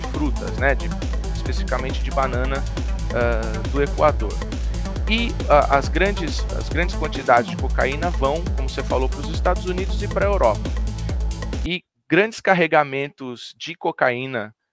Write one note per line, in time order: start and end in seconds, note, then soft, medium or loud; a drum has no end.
0.00 0.14 A1 medium
0.00 7.58 A2 medium
0.00 7.58 E3 medium
0.00 0.10 C4 loud
0.00 cross-stick loud
0.00 closed hi-hat medium
0.00 ride medium
0.14 0.21 A3 medium
0.14 kick loud
0.14 snare loud
0.14 closed hi-hat medium
0.14 ride medium
0.26 0.35 A1 medium
0.26 0.32 A3 medium
0.26 closed hi-hat soft
0.26 ride medium
0.36 0.47 A1 loud
0.36 0.46 A3 medium
0.36 open hi-hat loud
0.36 ride medium
0.47 0.58 A1 medium
0.47 0.54 A3 loud
0.47 closed hi-hat medium
0.47 ride medium
0.58 0.62 G3 medium
0.58 kick loud
0.58 closed hi-hat medium
0.58 ride medium
0.69 0.79 G1 medium
0.69 closed hi-hat soft
0.69 ride medium
0.80 0.90 G1 loud
0.80 0.87 F3 medium
0.80 open hi-hat loud
0.80 ride medium
0.91 1.02 G1 medium
0.91 0.98 G3 loud
0.91 closed hi-hat medium
0.91 ride medium
1.02 kick loud
1.02 snare loud
1.02 closed hi-hat medium
1.02 ride medium
1.13 1.23 G1 medium
1.13 1.20 A3 medium
1.13 cross-stick loud
1.13 closed hi-hat medium
1.13 ride medium
1.24 1.34 G1 loud
1.24 1.28 G3 medium
1.24 open hi-hat loud
1.24 ride medium
1.35 1.45 G1 medium
1.35 closed hi-hat soft
1.35 ride medium
1.46 1.53 F3 medium
1.46 kick loud
1.46 closed hi-hat medium
1.46 ride medium
1.57 1.67 G1 medium
1.57 1.63 G3 loud
1.57 closed hi-hat medium
1.57 ride medium
1.68 1.78 G1 loud
1.68 open hi-hat loud
1.68 ride medium
1.79 1.89 G1 medium
1.79 1.85 A3 medium
1.79 cross-stick loud
1.79 closed hi-hat soft
1.79 ride medium
1.89 1.94 G3 medium
1.89 kick loud
1.89 snare loud
1.89 closed hi-hat medium
1.89 ride medium
2.01 2.11 G1 medium
2.01 closed hi-hat medium
2.01 ride medium
2.11 2.22 G1 loud
2.11 2.18 F3 medium
2.11 open hi-hat loud
2.11 ride medium
2.23 2.33 G1 medium
2.23 2.29 G3 loud
2.23 closed hi-hat medium
2.23 ride medium
2.33 kick loud
2.33 closed hi-hat medium
2.33 ride medium
2.45 2.54 G1 medium
2.45 2.51 A3 medium
2.45 cross-stick loud
2.45 closed hi-hat medium
2.45 ride medium
2.55 2.66 G1 loud
2.55 2.59 G3 medium
2.55 open hi-hat loud
2.55 ride medium
2.66 2.77 G1 medium
2.66 closed hi-hat soft
2.66 ride medium
2.77 2.84 F3 medium
2.77 kick loud
2.77 snare loud
2.77 closed hi-hat medium
2.77 ride medium
2.88 2.98 G1 medium
2.88 2.95 G3 loud
2.88 closed hi-hat medium
2.88 ride medium
2.99 3.09 G1 loud
2.99 open hi-hat medium
2.99 ride medium
3.10 3.21 G1 medium
3.10 3.17 A3 medium
3.10 cross-stick loud
3.10 closed hi-hat soft
3.10 ride medium
3.21 3.25 G3 medium
3.21 kick loud
3.21 closed hi-hat medium
3.21 ride medium
3.32 3.42 G1 medium
3.32 closed hi-hat soft
3.32 ride medium
3.43 3.53 G1 loud
3.43 3.50 F3 medium
3.43 open hi-hat loud
3.43 ride medium
3.54 3.64 G1 medium
3.54 3.60 G3 loud
3.54 closed hi-hat medium
3.54 ride medium
3.65 kick loud
3.65 snare loud
3.65 closed hi-hat medium
3.65 ride medium
3.76 3.86 G1 medium
3.76 3.82 A3 medium
3.76 cross-stick medium
3.76 closed hi-hat medium
3.76 ride medium
3.87 3.97 G1 loud
3.87 3.91 G3 medium
3.87 open hi-hat medium
3.87 ride medium
3.98 4.08 G1 medium
3.98 closed hi-hat medium
3.98 ride medium
4.08 4.15 F3 medium
4.08 kick loud
4.08 closed hi-hat medium
4.08 ride medium
4.20 4.30 G1 medium
4.20 4.26 G3 loud
4.20 closed hi-hat medium
4.20 ride medium
4.30 4.41 G1 loud
4.30 open hi-hat loud
4.30 ride medium
4.42 4.52 G1 medium
4.42 4.48 A3 medium
4.42 cross-stick loud
4.42 closed hi-hat medium
4.42 ride medium
4.52 4.56 G3 medium
4.52 kick loud
4.52 snare loud
4.52 closed hi-hat medium
4.52 ride medium
4.63 4.74 G1 medium
4.63 closed hi-hat medium
4.63 ride medium
4.74 4.85 G1 loud
4.74 4.81 F3 medium
4.74 open hi-hat medium
4.74 ride medium
4.85 4.96 G1 medium
4.85 4.92 G3 loud
4.85 closed hi-hat medium
4.85 ride medium
4.96 kick loud
4.96 closed hi-hat medium
4.96 ride medium
5.07 5.17 G1 medium
5.07 5.14 A3 medium
5.07 cross-stick medium
5.07 closed hi-hat medium
5.07 ride medium
5.18 5.29 G1 loud
5.18 5.22 G3 medium
5.18 open hi-hat loud
5.18 ride medium
5.29 5.40 G1 medium
5.29 closed hi-hat medium
5.29 ride medium
5.40 5.47 F3 medium
5.40 kick loud
5.40 snare loud
5.40 closed hi-hat medium
5.40 ride medium
5.51 5.61 G1 medium
5.51 5.58 G3 loud
5.51 closed hi-hat medium
5.51 ride medium
5.62 5.72 G1 loud
5.62 open hi-hat medium
5.62 ride medium
5.73 5.83 G1 medium
5.73 5.80 A3 medium
5.73 cross-stick loud
5.73 closed hi-hat medium
5.73 ride medium
5.84 5.88 G3 medium
5.84 kick loud
5.84 closed hi-hat medium
5.84 ride medium
5.95 6.05 G1 medium
5.95 closed hi-hat medium
5.95 ride medium
6.06 6.16 G1 loud
6.06 6.12 F3 medium
6.06 open hi-hat loud
6.06 ride medium
6.17 6.27 G1 medium
6.17 6.23 G3 loud
6.17 closed hi-hat medium
6.17 ride medium
6.27 kick loud
6.27 snare loud
6.27 closed hi-hat medium
6.27 ride medium
6.39 6.49 G1 medium
6.39 6.45 A3 medium
6.39 cross-stick medium
6.39 closed hi-hat medium
6.39 ride medium
6.49 6.60 G1 loud
6.49 6.53 G3 medium
6.49 open hi-hat medium
6.49 ride medium
6.61 6.71 G1 medium
6.61 closed hi-hat medium
6.61 ride medium
6.71 6.78 F3 medium
6.71 kick loud
6.71 closed hi-hat medium
6.71 ride medium
6.83 6.93 G1 medium
6.83 6.89 G3 loud
6.83 closed hi-hat medium
6.83 ride medium
6.93 7.04 G1 loud
6.93 7.03 A3 medium
6.93 open hi-hat loud
6.93 ride medium
7.04 7.15 G1 medium
7.04 7.11 A3 loud
7.04 cross-stick medium
7.04 closed hi-hat medium
7.04 ride medium
7.15 7.22 G4 medium
7.15 snare loud
7.15 closed hi-hat medium
7.15 high tom medium
7.15 ride medium
7.26 closed hi-hat medium
7.26 high tom medium
7.26 ride medium
7.37 7.41 G4 medium
7.37 open hi-hat loud
7.37 mid tom medium
7.37 ride medium
7.48 7.55 F3 loud
7.48 closed hi-hat medium
7.48 mid tom medium
7.48 ride medium
7.59 11.66 A2 medium
7.59 11.66 E3 medium
7.59 7.63 A3 medium
7.59 kick loud
7.59 closed hi-hat medium
7.59 ride medium
7.70 7.80 A1 medium
7.70 closed hi-hat medium
7.70 ride medium
7.81 7.91 A1 loud
7.81 7.88 G3 medium
7.81 open hi-hat loud
7.81 ride medium
7.92 8.02 A1 medium
7.92 7.98 A3 loud
7.92 closed hi-hat medium
7.92 ride medium
8.03 kick loud
8.03 snare loud
8.03 closed hi-hat medium
8.03 ride medium
8.14 8.24 A1 medium
8.14 8.20 A3 medium
8.14 cross-stick medium
8.14 closed hi-hat medium
8.14 ride medium
8.24 8.35 A1 loud
8.24 8.29 A3 medium
8.24 open hi-hat medium
8.24 ride medium
8.36 8.46 A1 medium
8.36 closed hi-hat medium
8.36 ride medium
8.46 8.53 G3 medium
8.46 kick loud
8.46 closed hi-hat medium
8.46 ride medium
8.58 8.68 A1 medium
8.58 8.64 A3 loud
8.58 closed hi-hat medium
8.58 ride medium
8.68 8.79 A1 loud
8.68 open hi-hat loud
8.68 ride medium
8.79 8.90 A1 medium
8.79 8.86 A3 medium
8.79 cross-stick medium
8.79 closed hi-hat medium
8.79 ride medium
8.90 8.94 A3 medium
8.90 kick loud
8.90 snare loud
8.90 closed hi-hat medium
8.90 ride medium
9.01 9.11 A1 medium
9.01 closed hi-hat medium
9.01 ride medium
9.12 9.23 A1 loud
9.12 9.19 G3 medium
9.12 open hi-hat loud
9.12 ride medium
9.23 9.34 A1 medium
9.23 9.30 A3 loud
9.23 closed hi-hat medium
9.23 ride medium
9.34 kick loud
9.34 closed hi-hat medium
9.34 ride medium
9.45 9.55 A1 medium
9.45 9.52 A3 medium
9.45 cross-stick medium
9.45 closed hi-hat medium
9.45 ride medium
9.56 9.67 A1 loud
9.56 9.60 A3 medium
9.56 open hi-hat loud
9.56 ride medium
9.67 9.78 A1 medium
9.67 closed hi-hat medium
9.67 ride medium
9.78 9.85 G3 medium
9.78 kick loud
9.78 snare loud
9.78 closed hi-hat medium
9.78 ride medium
9.89 9.99 A1 medium
9.89 9.95 A3 loud
9.89 closed hi-hat medium
9.89 ride medium
10.00 10.10 A1 loud
10.00 open hi-hat medium
10.00 ride medium
10.11 10.21 A1 medium
10.11 10.17 A3 medium
10.11 cross-stick medium
10.11 closed hi-hat medium
10.11 ride medium
10.22 10.26 A3 medium
10.22 kick loud
10.22 closed hi-hat medium
10.22 ride medium
10.33 10.43 A1 medium
10.33 closed hi-hat medium
10.33 ride medium
10.43 10.54 A1 loud
10.43 10.50 G3 medium
10.43 open hi-hat loud
10.43 ride medium
10.55 10.65 A1 medium
10.55 10.61 A3 loud
10.55 closed hi-hat medium
10.55 ride medium
10.65 kick loud
10.65 snare loud
10.65 closed hi-hat medium
10.65 ride medium
10.77 10.87 A1 medium
10.77 10.83 A3 medium
10.77 cross-stick medium
10.77 closed hi-hat medium
10.77 ride medium
10.87 10.98 A1 loud
10.87 10.91 A3 medium
10.87 open hi-hat loud
10.87 ride medium
10.98 11.09 A1 medium
10.98 closed hi-hat medium
10.98 ride medium
11.09 11.16 G3 medium
11.09 kick loud
11.09 closed hi-hat medium
11.09 ride medium
11.20 11.30 A1 medium
11.20 11.27 A3 loud
11.20 closed hi-hat medium
11.20 ride medium
11.31 11.42 A1 loud
11.31 open hi-hat loud
11.31 ride medium
11.42 11.53 A1 medium
11.42 11.49 A3 medium
11.42 cross-stick medium
11.42 closed hi-hat medium
11.42 ride medium
11.53 11.57 A3 medium
11.53 kick loud
11.53 snare loud
11.53 closed hi-hat medium
11.53 ride medium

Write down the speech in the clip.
frutas, né, de, especificamente de banana uh, do Equador. E uh, as, grandes, as grandes quantidades de cocaína vão, como você falou, para os Estados Unidos e para a Europa. E grandes carregamentos de cocaína